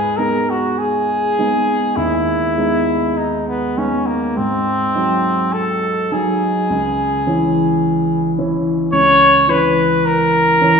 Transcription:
Already playing: G#2 G#4
0.17 G#3 B3 D#4 A#4
0.50 F#4
0.79 G#4
1.39 G#3 B3 D#4
1.96 D#2 E4
2.58 G#3 B3 D#4
3.17 D#4
3.48 B3
3.77 G#3 B3 C#4 D#4
4.06 A#3
4.37 G#2 C4
4.95 F#3 D#4
5.53 A4
6.12 F#3 D#4 G#4
6.70 C#2
7.27 E3 C#4 E4
8.38 E3 C#4 E4
8.93 C#2 C#5
9.48 E3 C#4 E4 B4
10.06 A#4
10.61 E3 C#4 E4

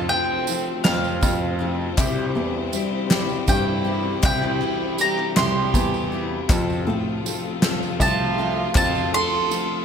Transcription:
Already playing: F1 F2 C3 F3 A3 C4 A4 C5 D5
0.09 F3 A3 C4 F4 A4 C5 G5, ride
0.47 F3 A3 C4 F4 A4 C5, ride, tambourine
0.84 F2 C3 F3 A3 C4 F4 A4 C5 F5, snare, clap, ride, tambourine
1.04 tambourine
1.21 F2 F3 A3 C4 F4 A4 C5, kick, ride, tambourine
1.59 F3 A3 C4 F4 A4 C5, ride
1.97 C2 C3 E3 G3 C4 E4 G4 C5 E5, kick, clap, ride, tambourine
2.34 E2 G3 C4 E4 G4 C5 E5, ride
2.72 G3 C4 E4 G4 C5 E5, ride, tambourine
3.09 C3 G3 C4 E4 G4 C5 E5, snare, clap, ride, tambourine
3.29 tambourine
3.47 G2 G3 C4 E4 G4 C5 E5 G5, kick, ride, tambourine
3.85 G3 C4 E4 G4 C5 E5, ride
4.22 C2 C3 G3 C4 E4 G4 C5 E5 G5, kick, clap, ride, tambourine
4.43 clap
4.60 G3 C4 E4 G4 C5 E5, clap, ride
4.98 G3 C4 E4 G4 C5 E5 A#5, ride, tambourine
5.18 clap
5.36 C2 C3 G3 C4 E4 G4 C5 E5 C6, snare, clap, ride
5.73 E2 G3 C4 E4 G4 C5 E5, kick, clap, ride, tambourine
5.94 tambourine
6.10 G3 C4 E4 G4 C5 E5, ride
6.15 C4
6.48 F1 F2 C3 F3 A3 C4 F4 A4 C5, kick, clap, ride, tambourine
6.70 tambourine
6.85 A2 F3 A3 C4 F4 A4 C5, ride
6.89 F3 C4
7.24 F3 A3 C4 F4 A4 C5, ride, tambourine
7.28 A4
7.61 C3 F3 A3 C4 F4 A4 C5, snare, clap, ride, tambourine
7.65 F2 F3
7.83 tambourine
7.98 C2 F3 A3 C4 F4 A4 C5 A5, kick, ride, tambourine
8.03 F4 A4
8.36 F3 A3 C4 F4 A4 C5, ride
8.41 F3
8.75 F1 F2 C3 F3 A3 C4 F4 A4 C5 A5, kick, clap, ride, tambourine
8.95 tambourine
9.12 F3 A3 C4 F4 A4 C5 C6, ride
9.17 F3
9.50 F3 A3 C4 F4 A4 C5, ride, tambourine

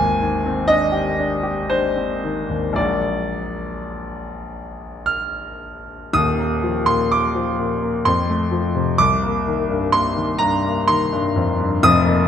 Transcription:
Already playing: G#1 D#2 G#5
0.21 D#3
0.45 C4
0.68 D4 D#5
0.92 G4
1.18 D4
1.43 G4
1.70 D4 C5
1.96 C4
2.24 D#3
2.49 D#2
2.73 A#1 F#3 G#3 A#3 D5
2.77 F#4
5.06 F6
6.13 D#1 D#2 D#6
6.39 A#3
6.63 F3
6.86 A#2 C6
7.12 A#3 D6
7.34 F3
7.59 A#2
7.83 A#3
8.05 F2 C6
8.29 A3
8.51 F3
8.75 C3
8.98 C2 D6
9.23 A#3
9.48 D#3
9.69 G2
9.92 A#3 C6
10.16 D#3
10.38 G2 A#5
10.65 A#3
10.88 D#3 C6
11.13 G2
11.36 F2
11.60 G2
11.83 F1 F2 D#6
12.05 A#3

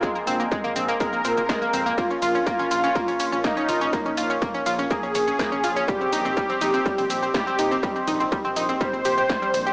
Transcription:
Already playing: F4 A#4 D#5 G#5 C6
0.03 G#3 A#3 C4 G#4, kick, shaker
0.15 A#3 A#4, shaker
0.27 A#1 C4 C5, mid tom, open hi-hat, shaker
0.40 A#3 A#4, shaker
0.52 G#3 G#4, kick, shaker
0.64 A#3 A#4, mid tom, shaker
0.76 A#1 G#3 A#3 C4 C5, open hi-hat, shaker
0.89 A#3 A#4, shaker
1.00 G#3 A#3 C4 G#4 A#4, kick, mid tom, open hi-hat, swell, shaker
1.13 A#1 A#3 A#4, shaker
1.25 A#2 C4 C5, open hi-hat, shaker
1.37 A#3 A#4, mid tom, shaker
1.49 G#3 G#4, kick, snare, shaker
1.62 A#3 A#4, shaker
1.73 F2 C4 C5, mid tom, open hi-hat, shaker
1.86 A#3 A#4, shaker
1.98 F3 A#3 C#4 F4 A#4 C#5 F5 C#6, kick, ride, shaker
2.10 C#4 C#5, shaker
2.22 A#1 F4 F5, mid tom, open hi-hat, ride, shaker
2.35 C#4 C#5, shaker
2.47 A#3 A#4, kick, ride, shaker
2.59 C#4 C#5, mid tom, shaker
2.71 A#1 F3 A#3 C#4 F4 F5, open hi-hat, ride, shaker
2.84 C#4 C#5, shaker
2.95 A#3 A#4, kick, mid tom, ride, shaker
3.08 A#1 C#4 C#5, open hi-hat, shaker
3.20 A#1 C#4 C#5, open hi-hat, ride, shaker
3.32 C#4 C#5, mid tom, shaker
3.44 A#3 D#4 A#4, kick, snare, ride, shaker
3.57 C#4 C#5, shaker
3.69 A#1 F4 F5, mid tom, open hi-hat, ride, shaker
3.81 C#4 C#5, shaker
3.93 F3 A#3 C#4 A#4 G5, kick, ride, shaker
4.06 C#4 C#5, mid tom, shaker
4.17 A#1 F4 F5, open hi-hat, ride, shaker
4.30 C#4 C#5, shaker
4.42 A#3 A#4, kick, mid tom, ride, shaker
4.54 C#4 C#5, shaker
4.66 A#1 F3 A#3 C#4 F4 F5, open hi-hat, ride, shaker
4.79 C#4 C#5, mid tom, shaker
4.91 F3 A#3 C#4 G#4 A#4, kick, ride, shaker
5.03 A#1 C#4 C#5, shaker
5.15 A#1 C#4 C#5, mid tom, open hi-hat, ride, shaker
5.28 C#4 C#5, shaker
5.39 A#3 A#4, kick, snare, ride, shaker
5.52 C#4 C#5, mid tom, shaker
5.64 A#1 F4 F5, open hi-hat, ride, shaker
5.76 C#4 C#5, shaker
5.88 D#3 G3 C4 G4 C5 D#5 C6, kick, mid tom, ride, shaker
6.01 C4 C5, shaker
6.12 A#1 D#4 D#5, open hi-hat, ride, shaker
6.25 C4 C5, mid tom, shaker
6.37 G3 G4, kick, ride, shaker
6.50 C4 C5, shaker
6.61 A#1 D#3 G3 C4 D#4 D#5, mid tom, open hi-hat, ride, shaker
6.74 C4 C5, shaker
6.86 G3 G4, kick, ride, shaker
6.98 A#1 C4 C5, mid tom, open hi-hat, shaker
7.10 A#1 C4 C5, open hi-hat, ride, shaker
7.23 C4 C5, shaker
7.34 G3 G4, kick, snare, mid tom, ride, shaker
7.47 C4 C5, shaker
7.59 A#1 D#4 D#5, open hi-hat, ride, shaker
7.71 C4 C5, mid tom, shaker
7.83 D#3 G3 C4 G4, kick, ride, shaker
7.96 C4 C5, shaker
8.08 A#1 D#4 D#5, mid tom, open hi-hat, ride, shaker
8.20 C4 C5, shaker
8.32 G3 G4, kick, ride, shaker
8.45 C4 C5, mid tom, shaker
8.56 A#1 D#3 G3 C4 D#4 D#5, open hi-hat, ride, shaker
8.69 C4 C5, shaker
8.81 D#3 G3 C4 G4 C5, kick, mid tom, ride, shaker
8.93 A#1 C4 C5, shaker
9.05 A#1 G4 G5, open hi-hat, ride, shaker
9.18 G4 G5, mid tom, shaker
9.30 G3 G4, kick, snare, ride, shaker
9.42 G3 G4, shaker
9.54 A#1 C5 C6, mid tom, open hi-hat, ride, shaker
9.67 G4 G5, shaker

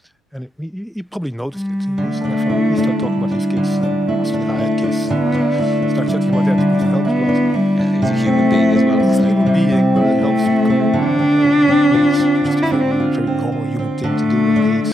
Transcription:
1.52 G3
1.98 D3
2.03 A3
2.25 D4
2.49 E4
2.78 D4
3.02 E4
3.06 G3
3.31 D4
3.57 D3
3.83 D4
4.08 A3 E4
4.15 G3
4.23 A3
4.34 D4
4.59 E4
4.84 D4
5.10 D3 B3
5.34 D4
5.52 B3
5.59 A3 E4
5.82 D4
6.07 G3 E4
6.33 D4
6.58 D3
6.81 D4
7.05 B3 E4
7.29 D4
7.54 G3 E4
7.79 D4
8.02 C3 A3
8.26 C4
8.52 E4
8.76 C4
9.00 G3 E4
9.23 C4
9.46 C3
9.72 C4
9.96 E4
10.01 A3
10.22 C4
10.46 E4
10.70 C4
10.94 D3
10.99 D4
11.19 C4
11.44 F4
11.69 C4
11.94 F4
12.19 C4
12.45 D3
12.63 E4
12.71 C4 D4
12.81 C4
12.91 D4
13.00 F4
13.27 C4
13.52 F4
13.79 C4
14.04 D3
14.08 A3
14.56 D4

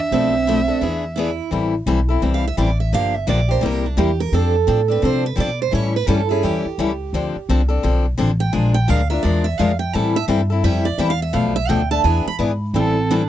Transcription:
Already playing: D4
0.00 E5
0.11 B1 B2 F3 A3 C4 D4 A4
0.47 B2 F3 A3 D4 A4
0.68 A3 D4 A4
0.81 E2 E3 B3 D4 G#4
1.16 E3 B3 D4 E4 G#4
1.51 A1 E3 G3 C4 E4 A4
1.86 B1 E3 G3 C4 E4 A4
2.09 C4 E4 A4
2.22 C2 E3 G3 C4 E4 A4
2.34 F5
2.48 E5
2.57 A1 E3 G3 C4 E4 A4 D5
2.80 E5
2.92 G1 D3 F3 A#3 D4 G4 F5
3.15 E5
3.27 A#1 D3 F3 A#3 D4 G4 D5
3.49 A#3 D4 G4 C5
3.61 C2 C3 G3 A#3 E4 G4
3.66 A#4
3.86 D4
3.97 E2 C3 G3 A#3 E4 G4
4.20 A#4
4.32 F2 F3 C4 D4 A4
4.67 A2 F3 C4 D4 A4
4.88 C4 D4 A4 B4
5.02 C3 F3 C4 D4 A4 C5
5.26 B4
5.36 B2 F3 C4 D4 A4
5.40 D5
5.62 C5
5.71 A2 E3 G3 C#4 E4 A4 C#5
5.96 B4
6.07 G2 E3 G3 C#4 E4 A4
6.29 C#4 E4 G#4 A4
6.43 E2 E3 G3 C#4 E4 G4 A4
6.65 muted upright bass stroke
6.78 C#2 E3 G3 C#4 E4 A4
7.13 D2 D3 F3 C4 D4 A4
7.36 muted upright bass stroke
7.49 C2 D3 F3 C4 D4 A4
7.68 C4 D4 A4
7.83 B1 D3 F3 C4 D4 A4
8.18 A1 D3 F3 C4 D4 A4
8.40 G5
8.53 A#1 F3 G#3 D4 F4 A#4 G#5
8.74 G5
8.88 D2 F3 G#3 D4 F4 A#4 F5
9.10 D4 F4 A#4 E5
9.23 E2 F3 G#3 D4 F4 A#4 D5
9.44 E5
9.58 F2 F3 G#3 D4 F4 A#4 F5
9.79 G5
9.93 A2 E3 G3 C4 E4 A4 A5
10.16 E5
10.28 G2 E3 G3 C4 E4 A4
10.50 C4 E4 A4
10.64 F2 E3 G3 C4 E4 A4 E5
10.85 D5
10.98 E2 E3 G3 C4 E4 A4 E5
11.10 F5
11.22 E5
11.33 B1 B2 F3 A3 D4 A4 F5
11.56 E5
11.69 D2 B2 F3 A3 D4 A4 G5
11.91 A3 D4 A4 A5
12.04 E2 E3 B3 D4 G#4 G#5
12.26 B5, muted upright bass stroke
12.39 G#2 E3 B3 D4 G#4
12.74 A1 E3 G3 C4 E4 A4
12.79 A4
13.11 E3 G3 C4 D4 E4 A4

